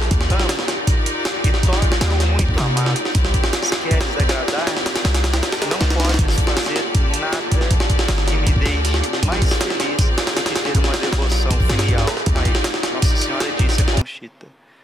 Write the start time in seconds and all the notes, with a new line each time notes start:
0.02 snare
0.11 D#2 D#4 F4 G4 A#4 D5, kick, closed hi-hat
0.21 snare
0.30 kick, closed hi-hat
0.40 snare
0.49 snare, closed hi-hat
0.59 snare
0.68 D#4 F4 G4 A#4 D5, snare, closed hi-hat
0.87 kick, closed hi-hat
1.06 closed hi-hat
1.25 snare, closed hi-hat
1.44 kick, closed hi-hat
1.54 snare
1.63 D#4 F4 G4 A#4 D5, kick, closed hi-hat
1.73 snare
1.82 kick, closed hi-hat
1.92 snare
2.01 D#2, snare, closed hi-hat
2.11 snare
2.20 D#4 F4 G4 A#4 D5, snare, closed hi-hat
2.39 D#2, kick, closed hi-hat
2.49 kick
2.58 C3, snare, closed hi-hat
2.77 closed hi-hat
2.86 snare
2.96 closed hi-hat
3.05 snare
3.15 C2 C4 E4 G4 A#4 D5, kick, closed hi-hat
3.25 snare
3.34 kick, closed hi-hat
3.44 snare
3.53 snare, closed hi-hat
3.63 snare
3.72 C4 E4 G4 A#4 D5, snare, closed hi-hat
3.91 kick, closed hi-hat
4.01 snare, closed hi-hat
4.20 kick, closed hi-hat
4.29 snare, closed hi-hat
4.48 snare, closed hi-hat
4.58 snare
4.67 C4 E4 G4 A#4 D5, snare, closed hi-hat
4.77 snare
4.86 snare, closed hi-hat
4.96 snare, closed hi-hat
5.05 C2, snare, closed hi-hat
5.14 snare, closed hi-hat
5.23 C4 E4 G4 A#4 D5, snare, closed hi-hat
5.34 snare, closed hi-hat
5.43 snare, closed hi-hat
5.52 snare, closed hi-hat
5.62 snare, closed hi-hat
5.71 snare, closed hi-hat
5.81 C2, snare, closed hi-hat
5.90 snare, closed hi-hat
6.00 C4 E4 G4 A#4 D5, snare, closed hi-hat
6.05 snare, closed hi-hat
6.09 snare, closed hi-hat
6.14 snare, closed hi-hat
6.19 G1 A#3 F4 G4 A4 D5, kick, closed hi-hat
6.28 snare
6.38 kick, closed hi-hat
6.47 snare
6.57 snare, closed hi-hat
6.66 snare
6.75 A#3 F4 G4 A4 D5, snare, closed hi-hat
6.95 kick, closed hi-hat
7.14 closed hi-hat
7.33 snare, closed hi-hat
7.52 kick, closed hi-hat
7.61 snare
7.70 A#3 F4 G4 A4 D5, kick, closed hi-hat
7.80 snare
7.90 kick, closed hi-hat
7.99 snare
8.08 G1, snare, closed hi-hat
8.18 snare
8.27 A#3 F4 G4 A4 D5, snare, closed hi-hat
8.47 G1, kick, closed hi-hat
8.56 kick
8.66 D2, snare, closed hi-hat
8.85 closed hi-hat
8.94 snare
9.04 closed hi-hat
9.13 snare
9.23 A#1 C4 F4 G#4 A#4 D5, kick, closed hi-hat
9.32 snare
9.42 kick, closed hi-hat
9.51 snare
9.61 snare, closed hi-hat
9.70 snare
9.80 C4 F4 G#4 A#4 D5, snare, closed hi-hat
9.99 kick, closed hi-hat
10.18 snare, closed hi-hat
10.27 snare, closed hi-hat
10.37 snare, closed hi-hat
10.46 snare, closed hi-hat
10.56 snare, closed hi-hat
10.65 snare
10.75 C4 F4 G#4 A#4 D5, kick, closed hi-hat
10.84 snare
10.94 snare, closed hi-hat
11.03 snare
11.12 A#1, snare, closed hi-hat
11.22 snare
11.32 C4 F4 G#4 A#4 D5, snare, closed hi-hat
11.51 A#1, kick, closed hi-hat
11.60 kick
11.69 G2, snare, closed hi-hat
11.79 snare, closed hi-hat
11.88 kick, closed hi-hat
11.98 snare
12.07 C4 F4 G#4 A#4 D5, snare, closed hi-hat
12.17 snare
12.26 D#2 D#4 F4 G4 A#4 D5, kick, closed hi-hat
12.36 snare
12.45 kick, closed hi-hat
12.55 snare
12.64 snare, closed hi-hat
12.74 snare
12.83 D#4 F4 G4 A#4 D5, snare, closed hi-hat
13.02 kick, closed hi-hat
13.21 closed hi-hat
13.40 snare, closed hi-hat
13.59 kick, closed hi-hat
13.69 snare
13.78 D#4 F4 G4 A#4 D5, kick, closed hi-hat
13.88 snare
13.97 kick, closed hi-hat